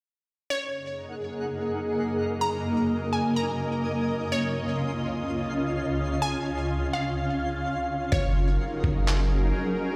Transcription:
0.50 ambient pad F#2 C#3 A#3 G#4 D#5, synth texture D#4 A#4 F#5, synth pluck C#5
2.41 ambient pad A#4, synth texture G#5, synth pluck A#5
3.13 synth pluck G#5
3.36 synth pluck A#5
4.31 ambient pad C#2 C#4 F4, synth texture C#4 F5 C6, synth pluck C#5
6.22 ambient pad F5, synth pluck G#5
6.93 synth pluck F5
8.12 808-style bass F#1, ambient pad F#3 C#4 D#4 G#4 A#4, synth texture A#3 F#4 D#5, synth pluck C#5, kick
8.84 808-style bass F#1, kick
9.08 clap

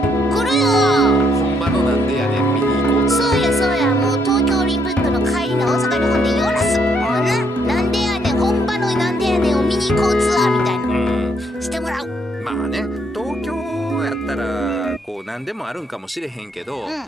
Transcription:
Already playing: string section C#3 B3 E4, celesta D#5
0.00 bass clarinet C#2, clarinet E4, kalimba G#4, celesta F#5, frame drum
0.49 bass clarinet G#2, kalimba C#4, clarinet G#4
0.73 kalimba G#4, celesta F#5, frame drum
0.97 bass clarinet C#2, kalimba C#4
1.20 frame drum
1.44 frame drum
1.66 bass clarinet C#2, kalimba B3, frame drum
1.91 kalimba G#4
2.14 bass clarinet G#2, clarinet F#4
2.37 kalimba C#4, celesta B5, frame drum
2.61 bass clarinet C#2, clarinet G#4, kalimba G#4
2.85 kalimba C#4, frame drum
3.08 clarinet A#4, celesta E6, frame drum
3.32 bass clarinet C#2, kalimba G#4, clarinet B4, frame drum
3.79 bass clarinet G#2, kalimba C#4
4.02 kalimba G#4, frame drum
4.26 bass clarinet C#2, kalimba C#4, frame drum
4.49 frame drum
4.97 bass clarinet C#2, string section B2 G#3, kalimba B3, frame drum
5.21 kalimba G#4
5.43 bass clarinet B2, clarinet B4
5.67 kalimba B3, celesta D#6, frame drum
5.84 celesta F#6
5.91 bass clarinet C#2, kalimba G#4, clarinet C#5
6.15 kalimba B3, frame drum
6.38 clarinet D#5, frame drum
6.60 bass clarinet C#2, kalimba G#4, clarinet E5, frame drum
6.95 clarinet F#5
7.05 bass clarinet B2, clarinet E5, celesta D#6
7.09 kalimba B3
7.14 clarinet D#5
7.22 clarinet E5
7.31 kalimba G#4, frame drum
7.56 bass clarinet C#2, kalimba B3
7.78 frame drum
8.02 frame drum
8.25 bass clarinet C#2, kalimba B3, frame drum
8.50 kalimba G#4
8.71 bass clarinet B2, clarinet E4
8.96 kalimba B3, frame drum
9.19 bass clarinet C#2, clarinet F#4, kalimba G#4
9.42 kalimba B3, frame drum
9.66 frame drum
9.89 bass clarinet C#2, clarinet G#4, kalimba G#4, frame drum
10.37 bass clarinet B2, kalimba B3, celesta B5
10.60 kalimba G#4, frame drum
10.84 bass clarinet C#2, kalimba B3
11.07 frame drum
11.30 frame drum
11.54 bass clarinet C#2, kalimba B3, clarinet B4
12.02 bass clarinet G#2, kalimba E4, clarinet A#4
12.48 bass clarinet C#2, kalimba C#4, clarinet G#4
12.72 kalimba E4
12.97 clarinet F#4
13.19 bass clarinet C#2, kalimba B3
13.42 clarinet E4, kalimba G#4
13.67 bass clarinet G#2
13.90 kalimba C#4, clarinet G#4
14.14 bass clarinet C#2, kalimba G#4
14.36 clarinet A#4
14.60 kalimba C#4, clarinet B4
14.83 bass clarinet C#2, kalimba B3, clarinet D#5

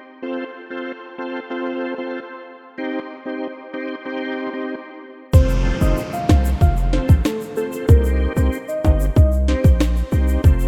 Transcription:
0.22 tonewheel organ C4 F4 A4 C5
0.70 tonewheel organ C4 F4 A4 C5
1.18 tonewheel organ C4 F4 A4 C5
1.50 tonewheel organ C4 F4 A4 C5
1.98 tonewheel organ C4 F4 A4 C5
2.78 tonewheel organ C4 D#4 G4 C5
3.26 tonewheel organ C4 D#4 G4 C5
3.73 tonewheel organ C4 D#4 G4 C5
4.05 tonewheel organ C4 D#4 G4 C5
4.53 tonewheel organ C4 D#4 G4 C5
5.33 808-style bass F1, tonewheel organ C4 F4 A4 C5, soft synth lead C5, kick, downlifter, shaker
5.49 shaker
5.81 808-style bass F1, tonewheel organ C4 F4 A4 C5, soft synth lead D#5, shaker
5.97 shaker
6.13 soft synth lead F5, shaker
6.29 808-style bass C2, tonewheel organ C4 F4 A4 C5, soft synth lead F5, kick, cross-stick, snare, shaker
6.45 shaker
6.61 808-style bass F1, soft synth lead F5, kick, shaker
6.77 shaker
6.93 tonewheel organ C4 F4 A4 C5, soft synth lead C5, snare
7.09 808-style bass A1, kick, shaker
7.25 soft synth lead A4, cross-stick, snare, shaker
7.41 shaker
7.56 tonewheel organ C4 F4 A4 C5, soft synth lead A4, shaker
7.72 shaker
7.88 808-style bass C2, tonewheel organ C4 D#4 G4 C5, soft synth lead A#4, kick, shaker
8.04 shaker
8.36 808-style bass C2, tonewheel organ C4 D#4 G4 C5, soft synth lead C5, shaker
8.53 shaker
8.68 soft synth lead D#5, shaker
8.84 808-style bass G1, tonewheel organ C4 D#4 G4 C5, soft synth lead D#5, kick, high timbale, shaker
9.00 shaker
9.16 808-style bass C2, soft synth lead D#5, kick, shaker
9.32 shaker
9.48 tonewheel organ C4 D#4 G4 C5, soft synth lead C5, snare
9.64 808-style bass A#1, kick, shaker
9.80 cross-stick, snare, shaker
9.96 shaker
10.12 808-style bass C2, tonewheel organ C4 D#4 G4 C5, shaker
10.28 shaker
10.44 808-style bass F1, tonewheel organ C4 F4 A4 C5, kick, shaker
10.60 shaker

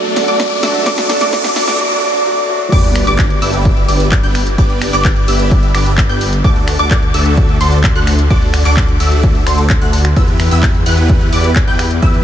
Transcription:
Already playing: felt piano F#3 A3 D4 F#4, supersaw synth A3 D4 F#4 A4 D5, synth pluck D6, riser
0.05 closed hi-hat
0.16 kalimba D5, snare, open hi-hat
0.28 supersaw synth A3 D4 F#4 A4 D5, kalimba D5, synth pluck D6, closed hi-hat
0.40 kick, snare, closed hi-hat
0.51 closed hi-hat
0.62 felt piano F#3 A3 D4 F#4, supersaw synth A3 D4 F#4 A4 E5, synth pluck E6, snare, open hi-hat
0.75 kalimba D5, closed hi-hat
0.85 felt piano F#3 A3 D4 F#4, supersaw synth A3 D4 F#4 A4 D5, synth pluck D6, kick, snare, closed hi-hat
0.98 snare, closed hi-hat
1.09 kalimba D5, snare, open hi-hat
1.21 supersaw synth A3 D4 F#4 A4 D5, kalimba D5, synth pluck D6, snare, closed hi-hat
1.32 felt piano F#3 A3 D4 F#4, supersaw synth A3 D4 F#4 A4 D5, synth pluck D6, kick, snare, closed hi-hat
1.44 snare, closed hi-hat
1.56 kalimba D5, snare, open hi-hat
1.68 supersaw synth A3 D4 F#4 A4 D5, kalimba D5, synth pluck D6, snare, closed hi-hat
1.78 felt piano F#3 A3 D4 F#4
2.01 felt piano F#3 A3 D4 F#4
2.25 felt piano F#3 A3 D4 F#4
2.48 felt piano F#3 A3 D4 F#4
2.72 detuned saw bass G1, supersaw synth B3 D4 G4 B4 D5, synth pluck D6, kick, closed hi-hat, crash, sub drop
2.84 closed hi-hat
2.96 finger snap, open hi-hat
3.07 detuned saw bass G1, supersaw synth B3 D4 G4 B4 D5, synth pluck D6, closed hi-hat
3.19 kick, clap, closed hi-hat
3.30 closed hi-hat
3.42 detuned saw bass G1, supersaw synth B3 D4 G4 B4 E5, synth pluck E6, open hi-hat
3.54 closed hi-hat
3.65 kick, closed hi-hat
3.77 closed hi-hat
3.88 detuned saw bass G1, supersaw synth B3 D4 G4 B4 D5, synth pluck D6, open hi-hat
4.00 closed hi-hat
4.12 kick, clap, closed hi-hat
4.23 detuned saw bass G1, supersaw synth B3 D4 G4 B4 G5, synth pluck G6, closed hi-hat
4.35 finger snap, open hi-hat
4.47 closed hi-hat
4.58 detuned saw bass G1, supersaw synth B3 D4 G4 B4 D5, synth pluck D6, kick, closed hi-hat
4.70 closed hi-hat
4.82 finger snap, open hi-hat
4.93 detuned saw bass G1, supersaw synth B3 D4 G4 B4 D5, synth pluck D6, clap, closed hi-hat
5.05 kick, clap, closed hi-hat
5.16 closed hi-hat
5.28 detuned saw bass G1, supersaw synth B3 D4 G4 B4 E5, synth pluck E6, open hi-hat
5.40 closed hi-hat
5.51 kick, closed hi-hat
5.63 closed hi-hat
5.75 detuned saw bass G1, supersaw synth B3 D4 G4 B4 D5, synth pluck D6, finger snap, open hi-hat
5.86 closed hi-hat
5.98 kick, clap, closed hi-hat
6.09 detuned saw bass G1, supersaw synth B3 D4 G4 B4 G5, synth pluck G6, closed hi-hat
6.21 open hi-hat
6.33 closed hi-hat
6.44 detuned saw bass D2, supersaw synth A3 D4 F#4 A4 D5, synth pluck D6, kick, closed hi-hat
6.56 closed hi-hat
6.68 finger snap, open hi-hat
6.79 detuned saw bass D2, supersaw synth A3 D4 F#4 A4 D5, synth pluck D6, closed hi-hat
6.91 kick, clap, closed hi-hat
7.03 closed hi-hat
7.14 detuned saw bass D2, supersaw synth A3 D4 F#4 A4 E5, synth pluck E6, open hi-hat
7.26 closed hi-hat
7.37 kick, closed hi-hat
7.49 closed hi-hat
7.61 detuned saw bass D2, supersaw synth A3 D4 F#4 A4 C5, synth pluck C6, open hi-hat
7.72 closed hi-hat
7.84 kick, clap, closed hi-hat
7.96 detuned saw bass D2, supersaw synth A3 D4 F#4 A4 F#5, synth pluck F#6, closed hi-hat
8.07 finger snap, open hi-hat
8.19 closed hi-hat
8.30 detuned saw bass D2, supersaw synth A3 D4 F#4 A4 D5, synth pluck D6, kick, closed hi-hat
8.42 closed hi-hat
8.54 finger snap, open hi-hat
8.65 detuned saw bass D2, supersaw synth A3 D4 F#4 A4 D5, synth pluck D6, clap, closed hi-hat
8.77 kick, clap, closed hi-hat
8.89 closed hi-hat
9.00 detuned saw bass D2, supersaw synth A3 D4 F#4 A4 E5, synth pluck E6, open hi-hat
9.12 closed hi-hat
9.23 kick, closed hi-hat
9.35 closed hi-hat
9.47 detuned saw bass D2, supersaw synth A3 D4 F#4 A4 C5, synth pluck C6, finger snap, open hi-hat
9.58 closed hi-hat
9.70 kick, clap, closed hi-hat
9.82 detuned saw bass D2, supersaw synth A3 D4 F#4 A4 F#5, synth pluck F#6, closed hi-hat
9.93 open hi-hat
10.05 finger snap, closed hi-hat
10.16 detuned saw bass E2, supersaw synth B3 E4 G4 B4 E5, synth pluck E6, kick, closed hi-hat
10.28 closed hi-hat
10.40 finger snap, open hi-hat
10.51 detuned saw bass E2, supersaw synth B3 E4 G4 B4 E5, synth pluck E6, closed hi-hat
10.63 kick, clap, closed hi-hat
10.75 closed hi-hat
10.86 detuned saw bass E2, supersaw synth B3 E4 G4 B4 F#5, synth pluck F#6, open hi-hat
10.98 closed hi-hat
11.09 kick, closed hi-hat
11.21 closed hi-hat
11.33 detuned saw bass E2, supersaw synth B3 E4 G4 B4 D5, synth pluck D6, open hi-hat
11.44 closed hi-hat
11.56 kick, clap, closed hi-hat
11.68 detuned saw bass E2, supersaw synth B3 E4 G4 B4 G5, synth pluck G6, closed hi-hat
11.79 finger snap, open hi-hat
11.91 closed hi-hat
12.02 detuned saw bass E2, supersaw synth B3 E4 G4 B4 E5, synth pluck E6, kick, closed hi-hat
12.14 closed hi-hat

